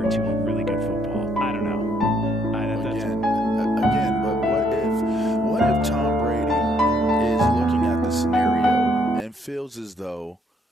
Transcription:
\new Staff \with { instrumentName = "Grand piano" } { \time 3/4 \key a \major \tempo 4 = 99 << { cis''4 b'4 b''4 | a''2 gis''4 | fis''4 e''4 r4 | f''4. a''8 b''8 a''8 |
gis''4. fis''8 fis''4 | } \\ { \tuplet 3/2 { a,,8 d'8 e'8 d'8 e'8 gis8 d'8 gis8 e'8 } | \tuplet 3/2 { a,,8 cis'8 e'8 cis'8 e'8 a8 cis'8 a8 e'8 } | \tuplet 3/2 { cis,8 e'8 a'8 e'8 a'8 a8 e'8 a8 a'8 } | \tuplet 3/2 { d,8 d'8 a'8 d'8 a'8 a8 d'8 a8 a'8 } |
\tuplet 3/2 { e,8 b8 e'8 b8 e'8 gis8 b8 gis8 e'8 } | } >> }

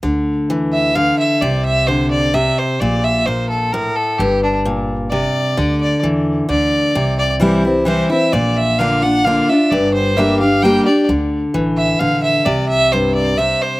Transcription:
<<
  \new Staff \with { instrumentName = "Fiddle" } { \time 3/4 \key d \minor \tempo 4 = 130 r4. e''8 f''8 e''8 | d''8 e''8 c''8 d''8 e''8 c''8 | d''8 e''8 c''8 a'8 bes'8 a'8 | g'8 d'8 r4 d''4~ |
d''8 d''8 r4 d''4~ | d''8 d''8 r4 c''8 e''8 | d''8 e''8 f''8 fis''8 f''8 e''8 | d''8 c''8 e''8 f''8 g''8 d''8 |
r4. e''8 f''8 e''8 | d''8 e''8 c''8 d''8 e''8 c''8 | }
  \new Staff \with { instrumentName = "Steel-string acoustic guitar" } { \clef bass \time 3/4 \key d \minor << { r2. | r2. | r2. | r2. |
r2. | r4 <e g c' e'>8 <c' e'>8 <e g c' e'>8 <c' e'>8 | r4 <d bes d' f'>8 <d' f'>8 <d bes d' f'>8 <d' f'>8 | r4 <g bes d' g'>8 <d' g'>8 <g bes d' g'>8 <d' g'>8 |
r2. | r2. | } \\ { d4 e4 d4 | c4 d4 c4 | bes,4 bes,4 a,4 | g,4 bes,4 c4 |
d4 e4 d4 | c2 r4 | bes,2 r4 | g,2 r4 |
d4 e4 d4 | c4 g,4 c4 | } >> }
  \new Staff \with { instrumentName = "Upright bass" } { \clef bass \time 3/4 \key d \minor d,2. | c,2. | bes,,2. | g,,2. |
d,4 e,4 d,4 | c,2. | bes,,2. | g,,2. |
d,4 a,,4 bes,,4 | c,2. | }
>>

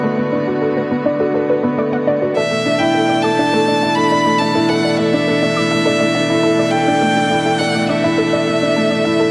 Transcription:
<<
  \new Staff \with { instrumentName = "Violin" } { \time 4/4 \key a \mixolydian \tempo 4 = 103 r1 | e''8. g''8. a''4~ a''16 b''8. a''8 | fis''8 e''2. g''8~ | g''4 fis''8 e''2~ e''8 | }
  \new Staff \with { instrumentName = "Synth arpeggio sound" } { \time 4/4 \key a \mixolydian a'16 r16 b'16 d''16 a'16 b'16 r16 d''16 a'16 b'16 b'16 r16 d''16 fis''16 d''16 b'16 | a'16 r16 d''16 e''16 a'16 d''16 d'''16 e''16 a'16 d''16 e''16 r16 a'16 d''16 e''16 a'16 | a'16 r16 d''16 e''16 a'16 d''16 d'''16 e''16 a'16 d''16 e''16 r16 a'16 d''16 e''16 a'16 | a'16 r16 d''16 e''16 a'16 d''16 d'''16 e''16 a'16 d''16 e''16 r16 a'16 d''16 e''16 a'16 | }
  \new Staff \with { instrumentName = "Grand piano" } { \time 4/4 \key a \mixolydian a16 b16 d'16 fis'16 a'16 a16 b16 d'16 fis'16 a'16 a16 b16 a16 b16 d'16 fis'16 | d''16 a16 d'16 e'16 a'16 d''16 a16 d'16 a16 d'16 e'16 a'16 d''16 a16 d'16 e'16 | a'16 d''16 a16 d'16 a16 d'16 e'16 a'16 d''16 a16 d'16 e'16 a'16 d''16 a16 d'16 | a16 d'16 e'16 a'16 d''16 a16 d'16 e'16 a'16 d''16 a16 d'16 a16 d'16 e'16 a'16 | }
  \new Staff \with { instrumentName = "String quartet" } { \time 4/4 \key a \mixolydian <d a b fis'>1 | <b, e a d' a'>1~ | <b, e a d' a'>1~ | <b, e a d' a'>1 | }
>>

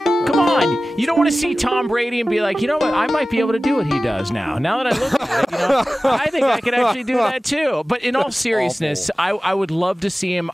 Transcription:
<<
  \new Staff \with { instrumentName = "Five-string banjo" } { \time 5/4 \key c \dorian \tempo 4 = 109 a'8 bes'16 c''16 bes'2 r2 | c''8 bes'4 a'8 g'8 f'4. g'4 | a'1 r4 | }
  \new Staff \with { instrumentName = "Synth arpeggio sound" } { \time 5/4 \key c \dorian f'8 d'8 f'4 d'8 f'8 g'4 f'8 g'8 | ees'4 c'8 d'8 f'4 ees'8 d'8 ees'4 | f'8 d'8 f'4 d'8 f'8 g'4 f'8 g'8 | }
>>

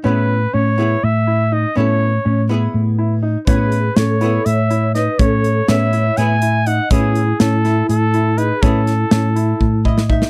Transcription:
<<
  \new Staff \with { instrumentName = "Trumpet" } { \time 7/8 \key a \lydian \tempo 4 = 122 b'4 cis''4 e''4 dis''8 | cis''4. r2 | b'4 cis''4 e''4 dis''8 | cis''4 e''4 gis''4 fis''8 |
gis'4 a'4 a'4 b'8 | a'2~ a'8 r4 | }
  \new Staff \with { instrumentName = "Vibraphone" } { \time 7/8 \key a \lydian r2. r8 | r2. r8 | gis'4 a'4 cis''4 b'8 | a'4 cis''4 e''4 dis''8 |
e'4 e'4 e'4 gis'8 | e'2~ e'8 r4 | }
  \new Staff \with { instrumentName = "Hollow-body jazz guitar" } { \time 7/8 \key a \lydian <b e' gis'>8 r4 <b e' gis'>8 r4. | <b e' a'>8 r4 <b e' gis'>4. r8 | <b e' gis'>8 r4 <b e' gis'>8 r4. | r4 <b e' gis'>8 r8 <b e' gis'>8 r4 |
<b e' gis'>8 r2. | <b e' gis'>8 r2 dis''8 e''8 | }
  \new Staff \with { instrumentName = "Grand piano" } { \time 7/8 \key a \lydian cis'4 cis'8 e'4 e'8 dis'8 | cis'4 cis'8 e'4 e'8 dis'8 | cis'4 cis'8 e'4 e'8 dis'8 | cis'4 cis'8 e'4 e'8 dis'8 |
cis'4 cis'8 e'4 e'8 dis'8 | cis'4 cis'8 e'4 e'8 dis'8 | }
  \new Staff \with { instrumentName = "Fingered electric bass" } { \clef bass \time 7/8 \key a \lydian a,4 a,4 a,4. | a,4 a,4 a,4. | a,4 a,4 a,4. | a,4 a,4 a,4. |
a,4 a,4 a,4. | a,4 a,4 a,4. | }
  \new DrumStaff \with { instrumentName = "Drums" } \drummode { \time 7/8 r4 r4 r4. | r4 r4 r4. | <hh bd>8 hh8 <hh sn>8 hh8 hh8 hh8 <hh sn>8 | <hh bd>8 hh8 <hh sn>8 hh8 hh8 hh8 hh8 |
<hh bd>8 hh8 <hh sn>8 <hh sn>8 hh8 hh8 hh8 | <hh bd>8 <hh sn>8 <hh sn>8 hh8 bd8 bd16 sn16 bd16 sn16 | }
>>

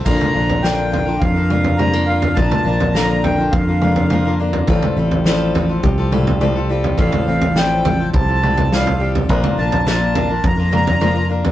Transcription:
<<
  \new Staff \with { instrumentName = "Accordion" } { \time 4/4 \key bes \lydian \tempo 4 = 104 bes''4 g''4 f''4 bes''8 f''8 | a''4 bes''8 g''8 f''4. r8 | r1 | f''4 g''4 a''4 f''8. r16 |
r8 a''4. bes''8 bes''4 r8 | }
  \new Staff \with { instrumentName = "Steel-string acoustic guitar" } { \time 4/4 \key bes \lydian <bes, f bes d' f' bes'>8 <bes d' f' bes'>8 <bes, f bes d' f' bes'>8 <bes d' f' bes'>16 <bes d' f' bes'>8 <bes d' f' bes'>16 <bes d' f' bes'>8 <bes, f bes d' f' bes'>16 <bes d' f' bes'>16 <bes d' f' bes'>8 | <bes, f bes d' f' bes'>8 <bes d' f' bes'>8 <bes, f bes d' f' bes'>8 <bes d' f' bes'>16 <bes d' f' bes'>8 <bes d' f' bes'>16 <bes d' f' bes'>8 <bes, f bes d' f' bes'>16 <bes d' f' bes'>16 <bes d' f' bes'>8 | <a, f g c' f' a'>8 <g c' f' a'>8 <a, f g c' f' a'>8 <g c' f' a'>16 <g c' f' a'>8 <g c' f' a'>16 <g c' f' a'>8 <a, f g c' f' a'>16 <g c' f' a'>16 <g c' f' a'>8 | <a, f g c' f' a'>8 <g c' f' a'>8 <a, f g c' f' a'>8 <g c' f' a'>16 <g c' f' a'>8 <g c' f' a'>16 <g c' f' a'>8 <a, f g c' f' a'>16 <g c' f' a'>16 <g c' f' a'>8 |
<bes, f bes d' f' bes'>8 <bes d' f' bes'>8 <bes, f bes d' f' bes'>8 <bes d' f' bes'>16 <bes d' f' bes'>8 <bes d' f' bes'>16 <bes d' f' bes'>8 <bes, f bes d' f' bes'>16 <bes d' f' bes'>16 <bes d' f' bes'>8 | }
  \new Staff \with { instrumentName = "Steel-string acoustic guitar" } { \time 4/4 \key bes \lydian << { <d bes d' f'>8 d'4. f'4 g16 bes16 f'8 | r8 d'4. f'4 bes8 f'8 | r8 c'4. g'4 g8 g'8 | r8 c'4. g'4 g8 g'8 |
r1 | } \\ { bes,4 d4. f,4. | bes,4 d4. f,4. | a,4 f4. a,4. | a,4 f4. a,4. |
r1 | } >> }
  \new Staff \with { instrumentName = "Fingered electric bass" } { \clef bass \time 4/4 \key bes \lydian bes,,16 r16 bes,,4. f,2 | bes,,16 r16 bes,,4. f,2 | a,,16 r16 a,,4. c,2 | a,,16 r16 a,,4. c,2 |
bes,,16 r16 bes,,4. f,2 | }
  \new DrumStaff \with { instrumentName = "Drums" } \drummode { \time 4/4 <cymc bd tomfh>16 <tomfh toml>8 tomfh16 sn8 tomfh8 <bd tomfh>8 toml16 tomfh16 toml8. tomfh16 | <bd tomfh>16 <tomfh toml>8 tomfh16 sn8 tomfh8 <bd tomfh>8 toml16 tomfh16 toml8. tomfh16 | <bd tomfh>16 <tomfh toml>8 tomfh16 sn8 tomfh8 <bd tomfh>8 toml16 tomfh16 toml8. tomfh16 | <bd tomfh>16 <tomfh toml>8 tomfh16 sn8 <tomfh toml>8 <bd tomfh>8 toml16 tomfh16 sn16 tomfh8 tomfh16 |
<bd tomfh>16 <tomfh toml>8 tomfh16 sn8 tomfh8 <bd tomfh>8 toml16 tomfh16 toml8. tomfh16 | }
>>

